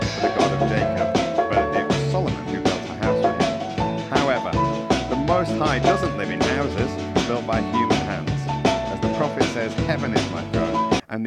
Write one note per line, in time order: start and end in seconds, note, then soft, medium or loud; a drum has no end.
0.01 0.39 A1 medium
0.01 0.21 A2 medium
0.01 0.21 E3 medium
0.01 0.22 A3 medium
0.01 0.20 C#4 loud
0.01 0.19 E4 loud
0.01 kick loud
0.01 snare soft
0.01 crash loud
0.20 0.38 A3 soft
0.20 0.39 C#4 medium
0.20 0.40 E4 medium
0.20 0.40 C#5 medium
0.20 0.22 F5 medium
0.20 snare soft
0.24 0.41 F#5 medium
0.39 0.77 C#2 loud
0.39 0.59 E3 medium
0.39 0.59 A3 medium
0.39 0.57 C#4 medium
0.39 0.56 E4 medium
0.39 0.59 C#5 medium
0.39 0.60 F#5 medium
0.39 kick medium
0.39 snare loud
0.39 hi-hat pedal medium
0.57 1.13 E3 medium
0.57 1.13 A3 medium
0.57 0.76 A3 soft
0.57 0.76 C#4 medium
0.57 1.14 C#4 medium
0.57 0.77 E4 medium
0.57 snare soft
0.61 0.78 C#5 medium
0.61 0.79 F#5 medium
0.67 snare soft
0.76 1.14 F#2 medium
0.76 0.96 A2 medium
0.76 0.96 E3 medium
0.76 0.97 A3 medium
0.76 0.95 C#4 medium
0.76 0.94 E4 medium
0.76 kick loud
0.76 snare soft
0.80 0.97 C5 medium
0.80 0.98 E5 medium
0.95 1.14 A3 soft
0.95 1.14 C#4 medium
0.95 1.15 E4 medium
0.95 1.16 C5 medium
0.95 snare soft
1.00 1.17 E5 medium
1.14 1.52 E2 loud
1.14 1.34 E3 medium
1.14 1.34 A3 medium
1.14 1.33 C#4 medium
1.14 1.32 E4 medium
1.14 1.34 C5 medium
1.14 kick medium
1.14 snare loud
1.14 hi-hat pedal medium
1.18 1.35 E5 medium
1.33 1.51 A3 soft
1.33 1.53 C#4 medium
1.33 1.53 E4 medium
1.33 snare soft
1.38 1.54 A4 medium
1.38 1.55 C#5 medium
1.52 1.71 D2 medium
1.52 1.72 D3 medium
1.52 1.79 F#3 medium
1.52 1.72 A3 medium
1.52 1.79 A3 medium
1.52 1.71 D4 medium
1.52 1.79 D4 medium
1.52 1.70 F#4 medium
1.52 1.72 A4 medium
1.52 kick loud
1.52 snare soft
1.57 1.73 C#5 medium
1.71 1.90 A3 medium
1.71 1.90 D4 medium
1.71 1.90 F#4 medium
1.71 muted upright bass stroke soft
1.71 snare soft
1.75 1.91 A4 medium
1.75 1.92 C#5 medium
1.89 2.27 C#2 loud
1.89 2.09 D3 medium
1.89 2.10 A3 medium
1.89 2.09 D4 medium
1.89 2.07 F#4 medium
1.89 2.65 A4 medium
1.89 kick medium
1.89 snare loud
1.89 hi-hat pedal medium
2.08 2.26 A3 soft
2.08 2.27 D4 soft
2.08 2.27 F#4 medium
2.08 snare soft
2.27 2.64 B1 medium
2.27 2.46 D3 medium
2.27 2.47 A3 medium
2.27 2.46 D4 loud
2.27 2.45 F#4 medium
2.27 kick loud
2.27 snare soft
2.46 2.64 F#3 medium
2.46 2.64 A3 medium
2.46 2.65 A3 soft
2.46 2.64 D4 medium
2.46 2.66 D4 medium
2.46 2.65 F#4 medium
2.46 snare soft
2.65 3.02 A#1 loud
2.65 2.84 D3 medium
2.65 2.85 A3 medium
2.65 2.84 D4 medium
2.65 2.82 F#4 medium
2.65 kick medium
2.65 snare loud
2.65 hi-hat pedal medium
2.83 3.02 A3 medium
2.83 3.03 D4 medium
2.83 3.03 F#4 medium
2.83 snare soft
3.02 3.40 A1 medium
3.02 3.22 A2 medium
3.02 3.22 E3 medium
3.02 3.76 E3 medium
3.02 3.22 A3 medium
3.02 3.76 A3 medium
3.02 3.22 C#4 medium
3.02 3.77 C#4 medium
3.02 3.21 E4 medium
3.02 3.23 B4 loud
3.02 kick loud
3.02 snare soft
3.22 3.40 A3 soft
3.22 3.41 C#4 medium
3.22 3.41 E4 medium
3.22 3.41 C#5 medium
3.22 snare soft
3.40 3.77 G1 loud
3.40 3.59 E3 medium
3.40 3.60 A3 medium
3.40 3.60 C#4 medium
3.40 3.59 E4 medium
3.40 3.60 E5 medium
3.40 kick medium
3.40 snare loud
3.40 hi-hat pedal medium
3.59 3.78 A3 soft
3.59 3.78 C#4 soft
3.59 3.78 E4 medium
3.59 3.78 F#5 medium
3.59 snare soft
3.69 snare soft
3.78 4.15 A1 medium
3.78 3.97 A2 medium
3.78 3.95 E3 soft
3.78 3.97 E3 medium
3.78 3.95 A3 soft
3.78 3.97 A3 medium
3.78 3.95 C#4 medium
3.78 3.97 C#4 medium
3.78 3.95 E4 medium
3.78 4.16 A5 loud
3.78 kick loud
3.78 snare soft
3.97 4.15 A3 soft
3.97 4.15 C#4 medium
3.97 4.16 E4 medium
3.97 snare soft
4.15 4.33 B1 loud
4.15 4.34 E3 medium
4.15 4.35 A3 medium
4.15 4.34 C#4 medium
4.15 4.32 E4 medium
4.15 kick medium
4.15 snare loud
4.15 hi-hat pedal medium
4.34 4.52 A3 soft
4.34 4.52 C#4 medium
4.34 4.53 E4 soft
4.34 4.54 A5 loud
4.34 snare soft
4.52 4.70 C#2 medium
4.52 4.72 A2 medium
4.52 4.72 E3 medium
4.52 4.79 E3 medium
4.52 4.71 A3 medium
4.52 4.79 A3 medium
4.52 4.70 C#4 medium
4.52 4.79 C#4 medium
4.52 4.68 E4 medium
4.52 kick loud
4.52 snare soft
4.56 4.91 B5 loud
4.63 snare soft
4.69 4.90 A3 soft
4.69 4.90 C#4 medium
4.69 4.90 E4 medium
4.69 snare soft
4.90 5.27 B1 loud
4.90 5.09 E3 medium
4.90 5.09 A3 medium
4.90 5.09 C#4 medium
4.90 5.06 E4 medium
4.90 5.10 F#5 medium
4.90 kick medium
4.90 snare loud
4.90 hi-hat pedal medium
5.08 5.27 A3 soft
5.08 5.28 C#4 soft
5.08 5.27 E4 medium
5.08 snare soft
5.12 5.29 A5 medium
5.28 5.65 A1 medium
5.28 5.47 A2 medium
5.28 5.47 E3 medium
5.28 5.47 A3 medium
5.28 5.47 C#4 medium
5.28 5.46 E4 medium
5.28 5.84 E5 medium
5.28 kick loud
5.28 snare soft
5.47 5.64 E3 medium
5.47 5.65 A3 soft
5.47 5.65 C#4 medium
5.47 5.66 C#4 soft
5.47 5.66 E4 medium
5.47 snare soft
5.65 6.02 C#2 medium
5.65 5.84 E3 medium
5.65 5.85 A3 medium
5.65 5.85 C#4 medium
5.65 5.84 E4 medium
5.65 kick medium
5.65 snare medium
5.65 hi-hat pedal medium
5.84 6.03 A3 soft
5.84 6.04 C#4 soft
5.84 6.03 E4 medium
5.84 6.40 C#5 medium
5.84 snare loud
6.03 6.40 D2 medium
6.03 6.22 D3 medium
6.03 6.23 A3 medium
6.03 6.22 D4 medium
6.03 6.21 F#4 medium
6.03 kick loud
6.03 snare soft
6.22 6.75 F#3 medium
6.22 6.76 A3 medium
6.22 6.39 A3 soft
6.22 6.76 D4 medium
6.22 6.41 D4 medium
6.22 6.41 F#4 medium
6.22 snare soft
6.40 6.77 E2 loud
6.40 6.59 D3 medium
6.40 6.59 A3 medium
6.40 6.60 D4 medium
6.40 6.58 F#4 medium
6.40 7.50 A4 medium
6.40 7.51 D5 medium
6.40 kick medium
6.40 snare loud
6.40 hi-hat pedal medium
6.59 6.78 A3 soft
6.59 6.79 D4 soft
6.59 6.78 F#4 medium
6.59 snare soft
6.69 snare soft
6.78 7.15 F#2 medium
6.78 6.97 D3 medium
6.78 6.95 F#3 soft
6.78 6.97 A3 medium
6.78 6.96 A3 soft
6.78 6.96 D4 medium
6.78 6.95 F#4 medium
6.78 kick loud
6.78 snare soft
6.96 7.15 A3 medium
6.96 7.15 D4 medium
6.96 7.15 F#4 medium
6.96 snare soft
7.15 7.52 A2 loud
7.15 7.34 D3 medium
7.15 7.35 A3 medium
7.15 7.35 D4 medium
7.15 7.33 F#4 medium
7.15 kick medium
7.15 snare loud
7.15 hi-hat pedal medium
7.34 7.53 A3 soft
7.34 7.54 D4 medium
7.34 7.53 F#4 medium
7.34 snare soft
7.52 7.89 F#2 medium
7.52 7.72 D3 medium
7.52 8.06 F#3 medium
7.52 8.06 A3 medium
7.52 7.72 A3 medium
7.52 8.07 D4 medium
7.52 7.72 D4 medium
7.52 7.71 F#4 loud
7.52 kick loud
7.52 snare soft
7.72 7.89 A3 soft
7.72 7.90 D4 medium
7.72 7.91 F#4 medium
7.72 7.91 B5 loud
7.72 snare soft
7.90 8.27 D2 loud
7.90 8.09 D3 medium
7.90 8.10 A3 medium
7.90 8.09 D4 medium
7.90 8.07 F#4 medium
7.90 8.46 F#5 loud
7.90 kick medium
7.90 snare loud
7.90 hi-hat pedal medium
8.09 8.26 A3 soft
8.09 8.27 D4 medium
8.09 8.27 F#4 medium
8.09 snare soft
8.26 8.64 C#2 medium
8.26 8.46 D3 medium
8.26 8.47 A3 medium
8.26 8.45 D4 medium
8.26 8.44 F#4 medium
8.26 kick loud
8.26 snare soft
8.45 8.64 A3 soft
8.45 8.65 D4 soft
8.45 8.65 F#4 medium
8.45 8.66 A5 medium
8.45 snare soft
8.65 9.02 B1 loud
8.65 8.84 D3 medium
8.65 8.84 A3 medium
8.65 8.84 D4 medium
8.65 8.82 F#4 medium
8.65 9.37 E5 loud
8.65 9.39 A5 loud
8.65 kick medium
8.65 snare loud
8.65 hi-hat pedal medium
8.84 9.02 A3 soft
8.84 9.03 D4 medium
8.84 9.03 F#4 medium
8.84 snare soft
9.02 9.40 A1 medium
9.02 9.22 A2 medium
9.02 9.28 E3 medium
9.02 9.22 E3 medium
9.02 9.28 A3 medium
9.02 9.22 A3 medium
9.02 9.28 C#4 medium
9.02 9.21 C#4 medium
9.02 9.20 E4 medium
9.02 kick loud
9.02 snare soft
9.12 snare soft
9.21 9.40 A3 medium
9.21 9.41 C#4 medium
9.21 9.40 E4 medium
9.21 snare soft
9.40 9.77 G1 loud
9.40 9.59 E3 medium
9.40 9.60 A3 medium
9.40 9.58 C#4 medium
9.40 9.56 E4 medium
9.40 kick medium
9.40 snare loud
9.40 hi-hat pedal medium
9.58 9.77 A3 medium
9.58 9.78 C#4 medium
9.58 9.78 E4 medium
9.58 snare soft
9.69 snare soft
9.78 10.15 F#1 medium
9.78 9.97 A2 medium
9.78 9.97 E3 loud
9.78 9.97 A3 loud
9.78 9.96 C#4 loud
9.78 9.94 E4 loud
9.78 kick loud
9.78 snare soft
9.96 10.15 A3 medium
9.96 10.16 C#4 medium
9.96 10.15 E4 medium
9.96 snare soft
10.15 10.53 G1 loud
10.15 10.34 E3 medium
10.15 10.35 A3 medium
10.15 10.33 C#4 medium
10.15 10.32 E4 medium
10.15 kick medium
10.15 snare loud
10.15 hi-hat pedal medium
10.33 10.53 A3 soft
10.33 10.53 C#4 medium
10.33 10.53 E4 medium
10.33 snare soft
10.53 10.71 A1 loud
10.53 10.72 A2 medium
10.53 10.72 E3 loud
10.53 11.00 E3 medium
10.53 10.73 A3 medium
10.53 11.00 A3 medium
10.53 10.71 C#4 loud
10.53 11.00 C#4 medium
10.53 10.70 E4 loud
10.53 kick loud
10.53 snare soft
10.63 snare soft
10.71 10.90 A3 soft
10.71 10.91 C#4 soft
10.71 10.90 E4 medium
10.71 10.92 B5 loud
10.71 muted upright bass stroke soft
10.71 snare soft
10.89 11.00 B1 loud
10.89 11.00 E3 medium
10.89 11.00 A3 medium
10.89 11.00 C#4 medium
10.89 11.00 E4 medium
10.89 kick medium
10.89 snare loud
10.89 hi-hat pedal medium
10.94 11.00 F#5 medium